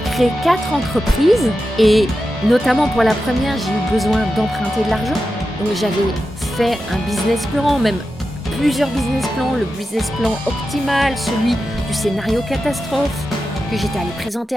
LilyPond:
<<
  \new Staff \with { instrumentName = "Lead electric guitar" } { \time 4/4 \key d \lydian \tempo 4 = 118 \tuplet 3/2 { fis''4 fis''8~ fis''8 e''4 } d''4. r8 | e''4 fis''4 e''4 fis''4~ | fis''2. r4 | r8 gis'16 b'16 cis''16 e''16 gis''8 gis''8 r4. |
r8 gis'16 b'16 cis''16 e''16 gis''8 a''8 r4 g''16 b''16 | g''16 g''16 b''16 g''16 g''16 b''16 g''16 g''16 b''16 g''16 e''4.~ | e''4. r4 g''4 e''8 | }
  \new Staff \with { instrumentName = "Overdriven electric guitar" } { \time 4/4 \key d \lydian <d a d' fis'>4. <d a d' fis'>8 <g d' g' d''>4 <c g c' g'>4 | <d a d' fis'>4. <d a d' fis'>4. <d a d' fis'>4 | <d a d' fis'>4. <d a d' fis'>8 <gis dis' gis' dis''>4 <f c' f' c''>4 | r1 |
r1 | r1 | r1 | }
  \new Staff \with { instrumentName = "Distorted electric guitar" } { \clef bass \time 4/4 \key d \lydian <d a d'>8 <d a d'>8 <d a d'>8 <d a d'>8 <g, d g>8 <g, d g>8 <c g c'>8 <c g c'>8 | <d a d'>8 <d a d'>8 <d a d'>8 <d a d'>8 <d a d'>8 <d a d'>8 <d a d'>8 <d a d'>8 | <d a d'>8 <d a d'>8 <d a d'>8 <d a d'>8 <gis, dis gis>8 <gis, dis gis>8 <f, c f>8 <f, c f>8 | r8 <e, b, e>4 <d a d'>4 <a, e a>8 <d a d'>8 <e, b,>8 |
r8 <e, b, e>4 <d a d'>4. r8 <a, e a>8 | r8 <e, b, e>4 <d a d'>4 <a, e a>8 <d a d'>8 <e, b,>8 | r8 <e, b, e>4 <d a d'>8 <d a d'>8 <a, e a>8 <d a d'>8 <e, b, e>8 | }
  \new Staff \with { instrumentName = "Overdriven electric guitar" } { \clef bass \time 4/4 \key d \lydian <d a d'>8 <d a d'>8 <d a d'>8 <d a d'>8 <g, d g>8 <g, d g>8 <c g c'>8 <c g c'>8 | <d a d'>8 <d a d'>8 <d a d'>8 <d a d'>8 <d a d'>8 <d a d'>8 <d a d'>8 <d a d'>8 | <d a d'>8 <d a d'>8 <d a d'>8 <d a d'>8 <gis, dis gis>8 <gis, dis gis>8 <f, c f>8 <f, c f>8 | r8 <e, b, e>4 <d a d'>4 <a, e a>8 <d a d'>8 <e, b,>8 |
r8 <e, b, e>4 <d a d'>4. r8 <a, e a>8 | r8 <e, b, e>4 <d a d'>4 <a, e a>8 <d a d'>8 <e, b,>8 | r8 <e, b, e>4 <d a d'>8 <d a d'>8 <a, e a>8 <d a d'>8 <e, b, e>8 | }
  \new Staff \with { instrumentName = "Picked electric bass" } { \clef bass \time 4/4 \key d \lydian d,8 d,8 d,8 d,8 g,,8 b,,8 c,8 cis,8 | d,4 d,8 d,8 d,4 d,8 d,8 | d,8 d,8 d,8 d,8 gis,,8 e,,8 f,,8 f,,8 | r8 e,,4 d,4 a,,8 d,8 e,,8 |
r8 e,,4 d,4. r8 a,,8 | r8 e,,4 d,4 a,,8 d,8 e,,8 | r8 e,,4 d,8 d,8 a,,8 d,8 e,,8 | }
  \new DrumStaff \with { instrumentName = "Drums" } \drummode { \time 4/4 <cymc bd>4 cymc8 bd8 <cymc sn>8 bd8 cymc8 bd8 | <cymc bd>4 cymc8 bd8 <cymc sn>8 bd16 sn16 cymc8 bd8 | <cymc bd>4 cymc8 bd8 <cymc sn>8 bd8 cymc8 sn16 tomfh16 | <hho bd>8 bd8 hho16 sn16 bd8 <hho sn>8 bd8 <hho bd>4 |
<hho bd>8 bd8 hho8 bd8 <hho sn>4 hho8 bd8 | <cymc bd>8 bd8 hho8 bd8 <hho sn>8 bd8 <hho bd>4 | <hho bd>8 bd8 hho16 sn16 bd8 <hho sn>8 bd8 <hho bd>4 | }
>>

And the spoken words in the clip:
créé quatre entreprises et notamment pour la première, j'ai eu besoin d'emprunter de l'argent. Donc j'avais fait un business plan, même plusieurs business plans, le business plan optimal, celui du scénario catastrophe, que j'étais allé présenter